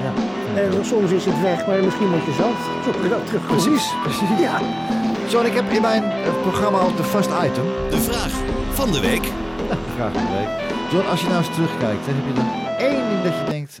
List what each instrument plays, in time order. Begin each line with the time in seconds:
Already playing: picked electric bass C2, distorted electric guitar C3 G3 C4
0.15 picked electric bass D2, distorted electric guitar C3 G3 C4, kick, snare, open hi-hat
0.30 distorted electric guitar G3 C4
0.45 picked electric bass E1, distorted electric guitar E2 B2 E3
0.59 distorted electric guitar B2 E3
0.72 picked electric bass E1, distorted electric guitar E2 B2 E3, kick, open hi-hat
0.99 picked electric bass E1, distorted electric guitar E2 B2 E3
1.28 picked electric bass E1, distorted electric guitar E2 B2 E3, harmonica A5, kick, snare, open hi-hat
1.42 distorted electric guitar B2 E3, harmonica G5
1.55 picked electric bass E1, harmonica E5, muted distorted electric guitar stroke
1.70 distorted electric guitar B2 E3, harmonica D5
1.83 picked electric bass E1, harmonica B4, kick, open hi-hat
1.98 distorted electric guitar B2 E3, harmonica B4
2.10 picked electric bass E1, distorted electric guitar E2, harmonica D4 G4 B4
2.14 distorted electric guitar B2 E3
2.38 picked electric bass E1, distorted electric guitar E2, kick, snare, open hi-hat
2.42 distorted electric guitar B2 E3
2.54 distorted electric guitar B2 E3
2.66 picked electric bass E1
2.81 distorted electric guitar B2 E3
2.94 picked electric bass E1, distorted electric guitar E2 B2, kick, open hi-hat
2.98 distorted electric guitar E3
3.23 distorted electric guitar E2 B2 E3
3.49 picked electric bass E1, distorted electric guitar E2 B2 E3, harmonica B5, kick, snare, open hi-hat
3.63 distorted electric guitar B2 E3, harmonica D6
3.77 harmonica A5, muted distorted electric guitar stroke
3.90 distorted electric guitar B2 E3, harmonica B5
4.03 picked electric bass E1, harmonica D6, kick, open hi-hat
4.19 distorted electric guitar B2 E3, harmonica A5
4.30 picked electric bass E1, distorted electric guitar E2 B2 E3, harmonica G5
4.58 picked electric bass E1, distorted electric guitar E2 B2 E3, kick, snare
4.73 distorted electric guitar B2 E3
4.87 picked electric bass E1, snare
5.01 distorted electric guitar B2 E3, snare
5.13 picked electric bass C2, distorted electric guitar C3 G3 C4, kick, open hi-hat, crash
5.42 picked electric bass C2, distorted electric guitar C3 G3 C4
5.70 distorted electric guitar C3 G3 C4, harmonica A5, kick, snare, open hi-hat
5.83 distorted electric guitar G3 C4
5.88 harmonica G5
5.96 picked electric bass C2, muted distorted electric guitar stroke
6.02 harmonica E5
6.11 distorted electric guitar G3 C4
6.17 harmonica D5
6.26 picked electric bass C2, harmonica C5, kick, open hi-hat
6.39 distorted electric guitar G3 C4, harmonica B4
6.52 picked electric bass C2, distorted electric guitar C3 G3 C4
6.58 harmonica C5
6.80 picked electric bass C2, distorted electric guitar C3 G3 C4, kick, snare, open hi-hat
6.94 distorted electric guitar G3 C4
7.09 picked electric bass C2
7.22 distorted electric guitar G3 C4
7.37 picked electric bass C2, distorted electric guitar C3 G3 C4, kick, open hi-hat
7.63 distorted electric guitar C3 G3 C4
7.92 picked electric bass C2, distorted electric guitar C3 G3 C4, kick, snare, open hi-hat
8.06 distorted electric guitar G3 C4
8.21 muted distorted electric guitar stroke
8.33 distorted electric guitar C4
8.37 distorted electric guitar G3
8.48 picked electric bass C2, kick, open hi-hat
8.62 distorted electric guitar G3 C4
8.74 picked electric bass C2, distorted electric guitar C3 G3 C4
9.01 picked electric bass D2, distorted electric guitar C3 G3 C4, kick, open hi-hat
9.06 snare
9.16 distorted electric guitar G3 C4
9.30 picked electric bass E1, distorted electric guitar E2 B2 E3
9.42 distorted electric guitar B2 E3
9.58 picked electric bass E1, distorted electric guitar E2 B2 E3, kick, open hi-hat
9.84 picked electric bass E1, distorted electric guitar E2 B2 E3
10.14 picked electric bass E1, distorted electric guitar E2 B2 E3, harmonica A5, kick, snare, open hi-hat
10.28 distorted electric guitar B2 E3, harmonica G5
10.43 picked electric bass E1, harmonica E5, muted distorted electric guitar stroke
10.58 distorted electric guitar B2 E3, harmonica D5
10.70 picked electric bass E1, harmonica B4, kick, open hi-hat
10.85 distorted electric guitar B2 E3, harmonica B4
10.97 picked electric bass E1, distorted electric guitar E2 B2, harmonica D4 G4 B4
11.02 distorted electric guitar E3
11.25 picked electric bass E1, distorted electric guitar E2 B2 E3, kick, snare, open hi-hat
11.37 distorted electric guitar B2 E3
11.53 picked electric bass E1
11.66 distorted electric guitar B2 E3
11.79 picked electric bass E1, distorted electric guitar E2 B2 E3, kick, open hi-hat
12.08 distorted electric guitar E2 B2 E3
12.36 picked electric bass E1, distorted electric guitar E2 B2 E3, harmonica A5, kick, snare, open hi-hat
12.50 distorted electric guitar B2 E3, harmonica G5
12.65 harmonica E5, muted distorted electric guitar stroke
12.78 distorted electric guitar B2 E3
12.91 picked electric bass E1, kick, open hi-hat
13.04 distorted electric guitar B2 E3
13.18 picked electric bass E1, distorted electric guitar E2 B2 E3
13.47 picked electric bass E1, distorted electric guitar E2 B2, kick, snare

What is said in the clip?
Ja, vind ik En ook. soms is het weg, maar misschien moet je zelf zorgen dat het terugkomt. Precies, precies. Ja. John, ik heb in mijn eh, programma altijd een vast item. De vraag van de week. Nou, de vraag van de week. John, als je nou eens terugkijkt, hè, heb je dan één ding dat je denkt...